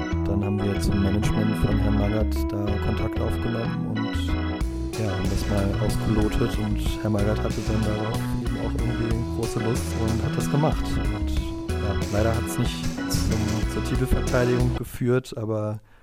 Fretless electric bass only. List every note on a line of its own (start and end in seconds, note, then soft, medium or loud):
0.12 0.36 E2 medium
0.76 1.26 E2 medium
1.24 1.73 E3 medium
1.71 2.08 B1 medium
2.20 2.44 C#2 medium
2.68 3.04 E2 medium
3.16 3.40 E2 medium
3.65 3.89 E3 medium
4.14 4.50 E2 medium
4.61 4.85 B1 medium
5.25 5.75 B1 medium
5.74 6.21 B2 medium
6.21 6.58 F#2 medium
6.71 6.94 A1 medium
7.19 7.55 B1 medium
7.67 7.91 B1 medium
8.15 8.39 B2 medium
8.63 8.99 B1 medium
9.11 9.35 E2 medium
9.76 10.25 E2 medium
10.23 10.74 E3 medium
10.72 11.09 B1 medium
11.21 11.45 C#2 medium
11.69 12.05 E2 medium
12.18 12.42 E2 medium
12.66 12.90 E3 medium
13.14 13.51 E2 medium
13.63 13.87 B1 medium
14.11 14.35 E1 medium
14.60 14.78 B1 medium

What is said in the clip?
dann haben wir zum Management von Herrn Magath da Kontakt aufgenommen und ja, haben das mal ausgelotet und Herr Magath hatte dann darauf eben auch irgendwie große Lust und hat das gemacht. Und ja, leider hat es nicht zum, zur Titelverteidigung geführt, aber